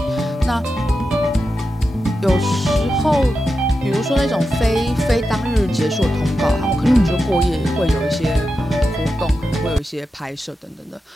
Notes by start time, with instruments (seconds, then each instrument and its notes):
Already playing: nylon-string guitar C3 C4, clean electric guitar D5
0.08 fingered electric bass C3
0.17 nylon-string guitar D3, cross-stick, closed hi-hat, low conga, low agogo, maracas
0.40 nylon-string guitar E2, fingered electric bass E2, kick, cross-stick, low agogo, maracas
0.65 nylon-string guitar D4, clean electric guitar C5, closed hi-hat, maracas
0.77 fingered electric bass B1, cross-stick, high conga, low agogo
0.87 nylon-string guitar G#4, clean electric guitar B4, kick, maracas
1.00 high conga
1.11 fingered electric bass A#1, nylon-string guitar E3 D4, clean electric guitar D5, closed hi-hat, low conga, maracas
1.23 cross-stick, low agogo
1.34 fingered electric bass A1, nylon-string guitar A2 E3 A3 C4 E4, kick, high conga, maracas
1.47 fingered electric bass A1
1.57 nylon-string guitar C4, cross-stick, closed hi-hat, low agogo, maracas
1.81 nylon-string guitar B2, kick, maracas
1.94 fingered electric bass A2
2.05 nylon-string guitar A2, cross-stick, closed hi-hat, high conga, low conga, low agogo, maracas
2.28 fingered electric bass G2, nylon-string guitar G2 D3 B3 D4, clean electric guitar G4, kick, snare, low agogo, maracas
2.32 nylon-string guitar G4
2.43 clean electric guitar B4
2.52 nylon-string guitar D4, snare, maracas
2.64 fingered electric bass D2, clean electric guitar D5, snare, low agogo
2.76 nylon-string guitar A2, clean electric guitar G4, kick, maracas
2.89 clean electric guitar G5
2.98 fingered electric bass D2, nylon-string guitar B2, maracas
3.12 clean electric guitar B4, snare, low agogo
3.22 fingered electric bass C2, nylon-string guitar C3, clean electric guitar G4, kick, maracas
3.35 fingered electric bass C2, clean electric guitar E5
3.46 nylon-string guitar C4, snare, low agogo, maracas
3.58 clean electric guitar G5
3.69 nylon-string guitar E4, kick, snare, maracas
3.81 fingered electric bass C3, clean electric guitar C5
3.92 nylon-string guitar E3 C4, clean electric guitar G4, snare, low agogo, maracas
4.06 clean electric guitar E5
4.15 fingered electric bass E2, nylon-string guitar E2, clean electric guitar G#4, kick, snare, low agogo, maracas
4.28 clean electric guitar D5
4.40 nylon-string guitar D4, snare, maracas
4.51 fingered electric bass B1, clean electric guitar E5, snare, low agogo
4.63 clean electric guitar G#4, kick, maracas
4.75 clean electric guitar G#5, snare
4.86 fingered electric bass B1, nylon-string guitar E3 D4, maracas
4.98 clean electric guitar D5, snare, low agogo
5.09 fingered electric bass A1, nylon-string guitar A2, clean electric guitar A4, kick, snare, maracas
5.21 fingered electric bass A1, clean electric guitar E5
5.33 nylon-string guitar C4, snare, low agogo, maracas
5.45 clean electric guitar A5
5.56 nylon-string guitar B2, kick, snare, maracas
5.68 fingered electric bass A2, clean electric guitar C5
5.78 nylon-string guitar A2, clean electric guitar A4, snare, low agogo, maracas
5.92 clean electric guitar E5
6.02 fingered electric bass G1, nylon-string guitar G2 D3 B3 D4 G4, clean electric guitar G4, kick, snare, low agogo, maracas
6.15 clean electric guitar B4
6.25 nylon-string guitar D4, snare, maracas
6.38 fingered electric bass D2, clean electric guitar D5, snare, low agogo
6.49 nylon-string guitar E4, clean electric guitar G4, kick, maracas
6.63 clean electric guitar G5
6.71 fingered electric bass B1, nylon-string guitar D3 D4, maracas
6.85 clean electric guitar B4, snare, low agogo
6.95 fingered electric bass C2, nylon-string guitar C3 E3 G3 E4, clean electric guitar G4, muted nylon-string guitar stroke, kick, maracas
7.06 fingered electric bass C2, clean electric guitar E5
7.19 nylon-string guitar C4, snare, low agogo, maracas
7.32 clean electric guitar G5
7.42 nylon-string guitar E4, kick, snare, maracas
7.54 fingered electric bass D#2, clean electric guitar C5
7.65 nylon-string guitar E3 C4, clean electric guitar G4, snare, low agogo, maracas
7.76 clean electric guitar E5
7.88 fingered electric bass E2, nylon-string guitar E2, clean electric guitar G#4, kick, snare, low agogo, maracas
8.01 clean electric guitar D5
8.12 nylon-string guitar D4, snare, maracas
8.23 fingered electric bass B1, clean electric guitar E5, snare, low agogo
8.35 clean electric guitar G#4, nylon-string guitar G#4, kick, maracas
8.48 clean electric guitar G#5
8.58 fingered electric bass B1, nylon-string guitar E3 D4
8.71 clean electric guitar D5, snare, low agogo
8.82 fingered electric bass A1, nylon-string guitar E3 A3 E4, clean electric guitar A4, muted nylon-string guitar stroke, kick, maracas
8.94 fingered electric bass A1, clean electric guitar E5
9.05 nylon-string guitar C4, snare, low agogo, maracas
9.19 clean electric guitar A5
9.29 nylon-string guitar E4, kick, maracas
9.43 fingered electric bass A1, clean electric guitar C5
9.53 nylon-string guitar E3 C4, clean electric guitar A4, snare, low agogo, maracas
9.66 clean electric guitar E5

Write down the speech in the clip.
嗯、那有时候，比如说那种非非当日结束的通告，他们可能就过夜会有一些活动，嗯、可能会有一些拍摄等等的。